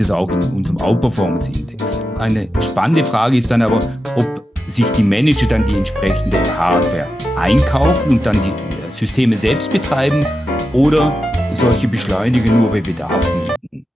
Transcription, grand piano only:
0.28 F3 A3 C4 D4 E4
0.80 F3 A3 C4 D4 E4
1.17 G3 A3 A#3 D4 E4
1.80 G3 A3 A#3 D4 E4
2.55 G3 A3 C4 D4 F4
2.93 G3 A3 C4 D4 F4
3.68 G3 A3 C4 D4 F4
4.81 G3 A3 C4 E4
5.36 A4
5.59 A#4
5.73 C5
5.96 C#5
6.10 D#5
6.32 F#3 A3 C4 D#4 E5
6.48 D#5
6.69 F3 A3 C4 D4 C5
6.86 D5
7.05 E4
7.09 F4
7.24 A4
7.47 C5
7.62 D5
7.84 G3 A#3 C#4 E4 C#5
8.00 C5
8.34 G3 A#3 C#4 E4
9.47 G3 A#3 C4 D#4
9.88 C5
10.11 D5
10.25 D#5
10.47 G3 A#3 C#4 F4
10.97 G3 A#3 C#4 F4 G5
11.23 F5
11.38 E5
11.59 G3 A3 C4 E4
12.48 G3 A3 C4 E4
13.09 G3 A3 C4 E4 D5
13.25 C5
13.49 D5

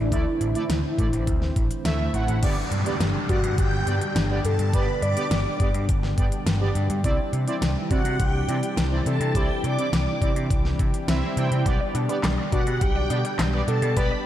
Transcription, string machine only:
3.29 F#5
3.58 G5
4.45 A5
4.74 B5
5.02 D6
7.91 F#5
8.20 G5
9.07 A5
9.35 G5
9.64 D6
12.52 F#5
12.81 G5
13.68 A5
13.97 B5

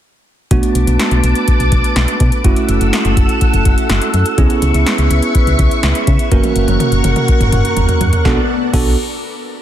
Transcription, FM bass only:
0.51 B1
0.75 B1
0.87 B1
1.11 B1
1.24 B1
1.60 B1
1.72 B1
1.96 B1
2.20 B2
2.45 F#1
2.69 F#1
2.81 F#1
3.05 F#1
3.17 F#1
3.53 F#1
3.66 F#1
3.90 F#1
4.14 F#2
4.38 C#2
4.62 C#2
4.74 C#2
4.99 C#2
5.11 C#2
5.47 C#2
5.59 C#2
5.83 C#2
6.08 C#3
6.32 F#1
6.56 F#1
6.68 F#1
6.92 F#1
7.04 F#1
7.40 F#1
7.53 F#1
7.77 F#1
8.01 F#2
8.25 B1
8.74 B1

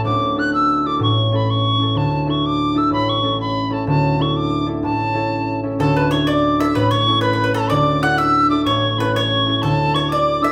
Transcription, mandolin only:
5.80 A4
5.96 B4
6.11 C#5
6.27 D5
6.60 E5
6.75 B4
6.91 C#5
7.21 B4
7.33 B4
7.44 B4
7.54 A4
7.70 D5
8.03 F#5
8.18 E5
8.66 C#5
9.00 B4
9.16 C#5
9.63 A4
9.96 C#5
10.12 D5
10.44 E5

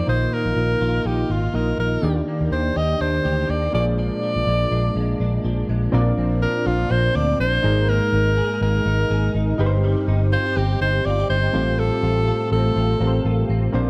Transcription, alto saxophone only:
0.09 C5
0.33 A#4
1.06 G4
1.31 F4
1.55 A#4
1.80 A#4
2.52 C5
2.77 D#5
3.02 C5
3.50 D5
3.75 D5
3.99 D5
6.42 A#4
6.67 F4
6.91 C5
7.16 D5
7.40 C5
7.89 A#4
8.62 A#4
10.33 C5
10.57 G4
10.81 C5
11.06 D5
11.30 C5
11.79 A4
12.52 A4

